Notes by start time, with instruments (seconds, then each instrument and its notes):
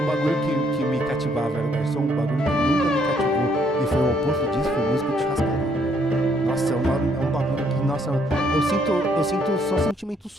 Already playing: horsehead fiddle C5
0.09 lute D3 A3
0.26 lute D3 A3
0.81 lute D3 A3
1.00 lute D3 A3
1.36 lute D3 A3
1.54 lute D3 A3
1.73 lute D3 A3
2.09 lute D3 A3
2.28 lute D3 A3
2.39 horsehead fiddle E5
2.45 lute G3 D4, horsehead fiddle D5, frame drum
2.82 lute G3 D4, horsehead fiddle C5, frame drum
3.00 lute G3 D4
3.18 lute G3 D4, horsehead fiddle G4, frame drum
3.54 lute G3 D4, horsehead fiddle A4, frame drum
3.74 lute G3 D4
3.90 lute G3 D4, horsehead fiddle A4, frame drum
4.28 lute G3 D4, frame drum
4.43 lute G3, horsehead fiddle G4 A4
4.48 lute D4
4.63 lute G3 D4, horsehead fiddle A4, frame drum
5.00 lute G3 D4, horsehead fiddle G4, frame drum
5.20 lute G3 D4
5.37 lute C3 G3, horsehead fiddle E4, frame drum
5.75 lute C3 G3, frame drum
5.93 lute C3 G3
6.10 lute C3 G3, frame drum
6.48 lute C3 G3, frame drum
6.66 lute C3 G3
6.84 lute C3 G3, frame drum
7.21 lute C3 G3
7.40 lute C3 G3
7.57 lute C3 G3, frame drum
7.94 lute C3 G3, frame drum
8.12 lute C3 G3
8.31 lute G3 D4, horsehead fiddle D5, frame drum
8.67 lute G3 D4, horsehead fiddle C5, frame drum
8.86 lute G3 D4
9.04 lute G3 D4, horsehead fiddle G4, frame drum
9.40 lute G3 D4, horsehead fiddle A4, frame drum
9.58 lute G3 D4
9.76 lute G3 D4, frame drum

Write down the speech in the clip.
um bagulho que, que me cativava era o garçom, um bagulho que nunca me cativou e foi o oposto disso foi músico de churrascaria, cara. Nossa, é, uma- é um bagulho que, nossa, eu sinto, eu sinto só sentimentos